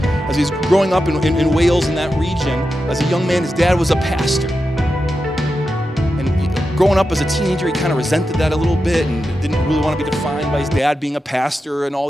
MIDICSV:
0, 0, Header, 1, 7, 480
1, 0, Start_track
1, 0, Tempo, 592885
1, 33, Time_signature, 4, 2, 24, 8
1, 8736, End_track
2, 0, Start_track
2, 0, Title_t, "Analog synth pad"
2, 0, Program_c, 0, 89
2, 7710, Note_on_c, 0, 88, 82
2, 7713, Note_on_c, 0, 79, 70
2, 7714, Note_on_c, 0, 59, 78
2, 7714, Note_on_c, 0, 81, 74
2, 8736, Note_off_c, 0, 59, 0
2, 8736, Note_off_c, 0, 79, 0
2, 8736, Note_off_c, 0, 81, 0
2, 8736, Note_off_c, 0, 88, 0
2, 8736, End_track
3, 0, Start_track
3, 0, Title_t, "Synth keys"
3, 0, Program_c, 1, 88
3, 25, Note_on_c, 1, 71, 104
3, 418, Note_on_c, 1, 69, 87
3, 425, Note_off_c, 1, 71, 0
3, 761, Note_on_c, 1, 66, 85
3, 764, Note_off_c, 1, 69, 0
3, 981, Note_off_c, 1, 66, 0
3, 992, Note_on_c, 1, 64, 82
3, 1230, Note_on_c, 1, 67, 78
3, 1240, Note_off_c, 1, 64, 0
3, 1680, Note_off_c, 1, 67, 0
3, 1945, Note_on_c, 1, 71, 108
3, 2332, Note_on_c, 1, 69, 89
3, 2346, Note_off_c, 1, 71, 0
3, 2648, Note_off_c, 1, 69, 0
3, 2671, Note_on_c, 1, 66, 87
3, 2896, Note_off_c, 1, 66, 0
3, 2908, Note_on_c, 1, 64, 86
3, 3018, Note_off_c, 1, 64, 0
3, 3151, Note_on_c, 1, 67, 82
3, 3602, Note_off_c, 1, 67, 0
3, 3862, Note_on_c, 1, 71, 109
3, 4244, Note_on_c, 1, 69, 92
3, 4265, Note_off_c, 1, 71, 0
3, 4582, Note_on_c, 1, 66, 85
3, 4599, Note_off_c, 1, 69, 0
3, 4831, Note_on_c, 1, 64, 84
3, 4837, Note_off_c, 1, 66, 0
3, 5073, Note_on_c, 1, 66, 74
3, 5081, Note_off_c, 1, 64, 0
3, 5523, Note_off_c, 1, 66, 0
3, 5804, Note_on_c, 1, 71, 105
3, 6186, Note_on_c, 1, 69, 89
3, 6196, Note_off_c, 1, 71, 0
3, 6738, Note_off_c, 1, 69, 0
3, 6748, Note_on_c, 1, 69, 80
3, 7440, Note_off_c, 1, 69, 0
3, 7711, Note_on_c, 1, 71, 111
3, 8098, Note_on_c, 1, 69, 90
3, 8110, Note_off_c, 1, 71, 0
3, 8437, Note_on_c, 1, 66, 89
3, 8446, Note_off_c, 1, 69, 0
3, 8679, Note_on_c, 1, 64, 79
3, 8684, Note_off_c, 1, 66, 0
3, 8736, Note_off_c, 1, 64, 0
3, 8736, End_track
4, 0, Start_track
4, 0, Title_t, "Upright piano"
4, 0, Program_c, 2, 0
4, 0, Control_c, 2, 64, 127
4, 16, Note_on_c, 2, 59, 59
4, 30, Note_on_c, 2, 62, 53
4, 42, Note_on_c, 2, 64, 51
4, 43, Control_c, 2, 64, 0
4, 55, Note_on_c, 2, 69, 69
4, 174, Control_c, 2, 64, 127
4, 1914, Note_off_c, 2, 59, 0
4, 1921, Note_off_c, 2, 62, 0
4, 1927, Note_off_c, 2, 64, 0
4, 1933, Note_off_c, 2, 69, 0
4, 1943, Note_on_c, 2, 59, 57
4, 1957, Note_on_c, 2, 62, 55
4, 1964, Control_c, 2, 64, 0
4, 1970, Note_on_c, 2, 64, 56
4, 1984, Note_on_c, 2, 67, 67
4, 2127, Control_c, 2, 64, 127
4, 3838, Note_off_c, 2, 59, 0
4, 3845, Note_off_c, 2, 62, 0
4, 3851, Note_off_c, 2, 64, 0
4, 3858, Note_on_c, 2, 57, 59
4, 3859, Note_off_c, 2, 67, 0
4, 3871, Note_on_c, 2, 59, 56
4, 3884, Note_on_c, 2, 64, 57
4, 3888, Control_c, 2, 64, 0
4, 3900, Note_on_c, 2, 66, 71
4, 4051, Control_c, 2, 64, 127
4, 5755, Note_off_c, 2, 57, 0
4, 5762, Note_off_c, 2, 59, 0
4, 5768, Note_off_c, 2, 64, 0
4, 5776, Note_off_c, 2, 66, 0
4, 5779, Note_on_c, 2, 57, 60
4, 5791, Note_on_c, 2, 59, 50
4, 5805, Note_on_c, 2, 64, 53
4, 5819, Note_on_c, 2, 66, 63
4, 7675, Note_off_c, 2, 57, 0
4, 7681, Note_off_c, 2, 59, 0
4, 7688, Note_off_c, 2, 64, 0
4, 7695, Note_off_c, 2, 66, 0
4, 7701, Note_on_c, 2, 57, 57
4, 7717, Note_on_c, 2, 59, 51
4, 7727, Control_c, 2, 64, 0
4, 7729, Note_on_c, 2, 62, 54
4, 7741, Note_on_c, 2, 64, 66
4, 7871, Control_c, 2, 64, 127
4, 8736, Note_off_c, 2, 57, 0
4, 8736, Note_off_c, 2, 59, 0
4, 8736, Note_off_c, 2, 62, 0
4, 8736, Note_off_c, 2, 64, 0
4, 8736, End_track
5, 0, Start_track
5, 0, Title_t, "Clean electric guitar"
5, 0, Program_c, 3, 27
5, 0, Note_on_c, 3, 58, 57
5, 0, Note_on_c, 3, 61, 69
5, 39, Note_on_c, 3, 55, 73
5, 47, Note_on_c, 3, 69, 62
5, 94, Note_off_c, 3, 58, 0
5, 94, Note_off_c, 3, 61, 0
5, 278, Note_on_c, 3, 59, 60
5, 506, Note_off_c, 3, 69, 0
5, 516, Note_on_c, 3, 69, 60
5, 758, Note_on_c, 3, 64, 59
5, 991, Note_off_c, 3, 59, 0
5, 994, Note_on_c, 3, 59, 61
5, 1232, Note_off_c, 3, 69, 0
5, 1235, Note_on_c, 3, 67, 61
5, 1383, Note_off_c, 3, 67, 0
5, 1383, Note_on_c, 3, 69, 52
5, 1477, Note_off_c, 3, 64, 0
5, 1480, Note_on_c, 3, 64, 54
5, 1708, Note_off_c, 3, 69, 0
5, 1718, Note_on_c, 3, 69, 56
5, 1959, Note_on_c, 3, 48, 73
5, 1960, Note_off_c, 3, 64, 0
5, 1963, Note_on_c, 3, 64, 68
5, 2014, Note_off_c, 3, 69, 0
5, 2199, Note_off_c, 3, 55, 0
5, 2202, Note_on_c, 3, 55, 56
5, 2430, Note_off_c, 3, 64, 0
5, 2439, Note_on_c, 3, 64, 58
5, 2678, Note_off_c, 3, 59, 0
5, 2682, Note_on_c, 3, 59, 57
5, 2905, Note_off_c, 3, 55, 0
5, 2915, Note_on_c, 3, 55, 65
5, 3151, Note_off_c, 3, 64, 0
5, 3161, Note_on_c, 3, 64, 66
5, 3396, Note_off_c, 3, 59, 0
5, 3399, Note_on_c, 3, 59, 63
5, 3623, Note_off_c, 3, 64, 0
5, 3633, Note_on_c, 3, 64, 62
5, 3874, Note_off_c, 3, 48, 0
5, 3875, Note_off_c, 3, 64, 0
5, 3878, Note_on_c, 3, 50, 78
5, 3882, Note_on_c, 3, 66, 61
5, 3933, Note_off_c, 3, 55, 0
5, 4117, Note_on_c, 3, 57, 61
5, 4141, Note_off_c, 3, 59, 0
5, 4342, Note_off_c, 3, 66, 0
5, 4352, Note_on_c, 3, 66, 66
5, 4594, Note_on_c, 3, 59, 64
5, 4832, Note_off_c, 3, 57, 0
5, 4835, Note_on_c, 3, 57, 66
5, 5064, Note_off_c, 3, 66, 0
5, 5074, Note_on_c, 3, 66, 61
5, 5310, Note_off_c, 3, 59, 0
5, 5313, Note_on_c, 3, 59, 62
5, 5544, Note_off_c, 3, 66, 0
5, 5554, Note_on_c, 3, 66, 62
5, 5792, Note_off_c, 3, 66, 0
5, 5793, Note_off_c, 3, 50, 0
5, 5796, Note_on_c, 3, 50, 76
5, 5802, Note_on_c, 3, 66, 62
5, 6038, Note_off_c, 3, 57, 0
5, 6042, Note_on_c, 3, 57, 62
5, 6268, Note_off_c, 3, 66, 0
5, 6277, Note_on_c, 3, 66, 63
5, 6514, Note_off_c, 3, 59, 0
5, 6517, Note_on_c, 3, 59, 62
5, 6755, Note_off_c, 3, 57, 0
5, 6758, Note_on_c, 3, 57, 67
5, 6984, Note_off_c, 3, 66, 0
5, 6993, Note_on_c, 3, 66, 57
5, 7239, Note_off_c, 3, 59, 0
5, 7242, Note_on_c, 3, 59, 53
5, 7472, Note_off_c, 3, 66, 0
5, 7482, Note_on_c, 3, 66, 57
5, 7723, Note_off_c, 3, 57, 0
5, 7726, Note_on_c, 3, 55, 75
5, 7731, Note_on_c, 3, 69, 65
5, 7777, Note_off_c, 3, 66, 0
5, 7961, Note_off_c, 3, 59, 0
5, 7964, Note_on_c, 3, 59, 62
5, 8189, Note_off_c, 3, 69, 0
5, 8199, Note_on_c, 3, 69, 64
5, 8441, Note_on_c, 3, 64, 58
5, 8465, Note_off_c, 3, 50, 0
5, 8682, Note_off_c, 3, 59, 0
5, 8685, Note_on_c, 3, 59, 67
5, 8736, Note_off_c, 3, 55, 0
5, 8736, Note_off_c, 3, 59, 0
5, 8736, Note_off_c, 3, 64, 0
5, 8736, Note_off_c, 3, 69, 0
5, 8736, End_track
6, 0, Start_track
6, 0, Title_t, "Fingered electric bass"
6, 0, Program_c, 4, 33
6, 33, Note_on_c, 4, 31, 90
6, 417, Note_off_c, 4, 31, 0
6, 518, Note_on_c, 4, 43, 98
6, 709, Note_off_c, 4, 43, 0
6, 759, Note_on_c, 4, 38, 80
6, 949, Note_off_c, 4, 38, 0
6, 996, Note_on_c, 4, 31, 94
6, 1187, Note_off_c, 4, 31, 0
6, 1230, Note_on_c, 4, 35, 81
6, 1424, Note_off_c, 4, 35, 0
6, 1475, Note_on_c, 4, 31, 84
6, 1667, Note_off_c, 4, 31, 0
6, 1712, Note_on_c, 4, 33, 78
6, 1905, Note_off_c, 4, 33, 0
6, 1957, Note_on_c, 4, 36, 90
6, 2341, Note_off_c, 4, 36, 0
6, 2436, Note_on_c, 4, 48, 89
6, 2628, Note_off_c, 4, 48, 0
6, 2673, Note_on_c, 4, 43, 78
6, 2866, Note_off_c, 4, 43, 0
6, 2917, Note_on_c, 4, 36, 90
6, 3109, Note_off_c, 4, 36, 0
6, 3150, Note_on_c, 4, 40, 85
6, 3344, Note_off_c, 4, 40, 0
6, 3393, Note_on_c, 4, 36, 83
6, 3586, Note_off_c, 4, 36, 0
6, 3633, Note_on_c, 4, 36, 92
6, 3826, Note_off_c, 4, 36, 0
6, 3874, Note_on_c, 4, 38, 96
6, 4259, Note_off_c, 4, 38, 0
6, 4356, Note_on_c, 4, 50, 94
6, 4548, Note_off_c, 4, 50, 0
6, 4598, Note_on_c, 4, 45, 79
6, 4789, Note_off_c, 4, 45, 0
6, 4835, Note_on_c, 4, 38, 93
6, 5028, Note_off_c, 4, 38, 0
6, 5071, Note_on_c, 4, 42, 77
6, 5266, Note_off_c, 4, 42, 0
6, 5319, Note_on_c, 4, 38, 86
6, 5510, Note_off_c, 4, 38, 0
6, 5552, Note_on_c, 4, 37, 84
6, 5746, Note_off_c, 4, 37, 0
6, 5801, Note_on_c, 4, 38, 99
6, 6183, Note_off_c, 4, 38, 0
6, 6273, Note_on_c, 4, 50, 95
6, 6467, Note_off_c, 4, 50, 0
6, 6515, Note_on_c, 4, 45, 70
6, 6708, Note_off_c, 4, 45, 0
6, 6760, Note_on_c, 4, 38, 84
6, 6951, Note_off_c, 4, 38, 0
6, 6994, Note_on_c, 4, 42, 89
6, 7187, Note_off_c, 4, 42, 0
6, 7234, Note_on_c, 4, 38, 87
6, 7427, Note_off_c, 4, 38, 0
6, 7474, Note_on_c, 4, 30, 82
6, 7667, Note_off_c, 4, 30, 0
6, 7715, Note_on_c, 4, 31, 100
6, 8100, Note_off_c, 4, 31, 0
6, 8196, Note_on_c, 4, 43, 95
6, 8388, Note_off_c, 4, 43, 0
6, 8436, Note_on_c, 4, 38, 77
6, 8629, Note_off_c, 4, 38, 0
6, 8680, Note_on_c, 4, 31, 84
6, 8736, Note_off_c, 4, 31, 0
6, 8736, End_track
7, 0, Start_track
7, 0, Title_t, "Drums"
7, 30, Note_on_c, 9, 42, 74
7, 32, Note_on_c, 9, 36, 93
7, 111, Note_off_c, 9, 42, 0
7, 113, Note_off_c, 9, 36, 0
7, 273, Note_on_c, 9, 42, 73
7, 354, Note_off_c, 9, 42, 0
7, 511, Note_on_c, 9, 42, 93
7, 512, Note_on_c, 9, 38, 103
7, 592, Note_off_c, 9, 42, 0
7, 593, Note_off_c, 9, 38, 0
7, 758, Note_on_c, 9, 42, 66
7, 839, Note_off_c, 9, 42, 0
7, 992, Note_on_c, 9, 42, 85
7, 997, Note_on_c, 9, 36, 84
7, 1073, Note_off_c, 9, 42, 0
7, 1078, Note_off_c, 9, 36, 0
7, 1231, Note_on_c, 9, 36, 79
7, 1233, Note_on_c, 9, 42, 60
7, 1312, Note_off_c, 9, 36, 0
7, 1314, Note_off_c, 9, 42, 0
7, 1470, Note_on_c, 9, 42, 78
7, 1475, Note_on_c, 9, 38, 94
7, 1551, Note_off_c, 9, 42, 0
7, 1556, Note_off_c, 9, 38, 0
7, 1713, Note_on_c, 9, 36, 77
7, 1714, Note_on_c, 9, 42, 62
7, 1794, Note_off_c, 9, 36, 0
7, 1795, Note_off_c, 9, 42, 0
7, 1953, Note_on_c, 9, 42, 70
7, 2034, Note_off_c, 9, 42, 0
7, 2197, Note_on_c, 9, 42, 78
7, 2278, Note_off_c, 9, 42, 0
7, 2433, Note_on_c, 9, 42, 89
7, 2434, Note_on_c, 9, 38, 107
7, 2514, Note_off_c, 9, 42, 0
7, 2515, Note_off_c, 9, 38, 0
7, 2678, Note_on_c, 9, 42, 70
7, 2759, Note_off_c, 9, 42, 0
7, 2908, Note_on_c, 9, 42, 84
7, 2916, Note_on_c, 9, 36, 80
7, 2989, Note_off_c, 9, 42, 0
7, 2997, Note_off_c, 9, 36, 0
7, 3150, Note_on_c, 9, 42, 59
7, 3151, Note_on_c, 9, 36, 77
7, 3231, Note_off_c, 9, 42, 0
7, 3232, Note_off_c, 9, 36, 0
7, 3388, Note_on_c, 9, 42, 76
7, 3393, Note_on_c, 9, 38, 104
7, 3469, Note_off_c, 9, 42, 0
7, 3474, Note_off_c, 9, 38, 0
7, 3633, Note_on_c, 9, 42, 67
7, 3714, Note_off_c, 9, 42, 0
7, 3871, Note_on_c, 9, 42, 80
7, 3873, Note_on_c, 9, 36, 98
7, 3952, Note_off_c, 9, 42, 0
7, 3954, Note_off_c, 9, 36, 0
7, 4118, Note_on_c, 9, 42, 83
7, 4199, Note_off_c, 9, 42, 0
7, 4354, Note_on_c, 9, 42, 88
7, 4355, Note_on_c, 9, 38, 114
7, 4435, Note_off_c, 9, 42, 0
7, 4436, Note_off_c, 9, 38, 0
7, 4597, Note_on_c, 9, 42, 66
7, 4678, Note_off_c, 9, 42, 0
7, 4830, Note_on_c, 9, 42, 81
7, 4836, Note_on_c, 9, 36, 80
7, 4911, Note_off_c, 9, 42, 0
7, 4917, Note_off_c, 9, 36, 0
7, 5071, Note_on_c, 9, 36, 74
7, 5072, Note_on_c, 9, 42, 60
7, 5152, Note_off_c, 9, 36, 0
7, 5153, Note_off_c, 9, 42, 0
7, 5312, Note_on_c, 9, 42, 76
7, 5317, Note_on_c, 9, 38, 102
7, 5393, Note_off_c, 9, 42, 0
7, 5398, Note_off_c, 9, 38, 0
7, 5552, Note_on_c, 9, 36, 77
7, 5554, Note_on_c, 9, 42, 63
7, 5633, Note_off_c, 9, 36, 0
7, 5635, Note_off_c, 9, 42, 0
7, 5792, Note_on_c, 9, 42, 79
7, 5873, Note_off_c, 9, 42, 0
7, 6036, Note_on_c, 9, 42, 73
7, 6117, Note_off_c, 9, 42, 0
7, 6274, Note_on_c, 9, 42, 93
7, 6275, Note_on_c, 9, 38, 107
7, 6355, Note_off_c, 9, 42, 0
7, 6356, Note_off_c, 9, 38, 0
7, 6518, Note_on_c, 9, 42, 65
7, 6599, Note_off_c, 9, 42, 0
7, 6752, Note_on_c, 9, 42, 82
7, 6758, Note_on_c, 9, 36, 83
7, 6833, Note_off_c, 9, 42, 0
7, 6839, Note_off_c, 9, 36, 0
7, 6993, Note_on_c, 9, 36, 80
7, 6993, Note_on_c, 9, 42, 62
7, 7074, Note_off_c, 9, 36, 0
7, 7074, Note_off_c, 9, 42, 0
7, 7235, Note_on_c, 9, 42, 75
7, 7240, Note_on_c, 9, 38, 96
7, 7316, Note_off_c, 9, 42, 0
7, 7321, Note_off_c, 9, 38, 0
7, 7479, Note_on_c, 9, 38, 31
7, 7479, Note_on_c, 9, 42, 65
7, 7559, Note_off_c, 9, 42, 0
7, 7560, Note_off_c, 9, 38, 0
7, 7714, Note_on_c, 9, 42, 75
7, 7715, Note_on_c, 9, 36, 92
7, 7795, Note_off_c, 9, 42, 0
7, 7796, Note_off_c, 9, 36, 0
7, 7957, Note_on_c, 9, 42, 75
7, 8038, Note_off_c, 9, 42, 0
7, 8197, Note_on_c, 9, 42, 89
7, 8198, Note_on_c, 9, 38, 114
7, 8278, Note_off_c, 9, 42, 0
7, 8279, Note_off_c, 9, 38, 0
7, 8440, Note_on_c, 9, 42, 68
7, 8521, Note_off_c, 9, 42, 0
7, 8673, Note_on_c, 9, 42, 79
7, 8679, Note_on_c, 9, 36, 83
7, 8736, Note_off_c, 9, 36, 0
7, 8736, Note_off_c, 9, 42, 0
7, 8736, End_track
0, 0, End_of_file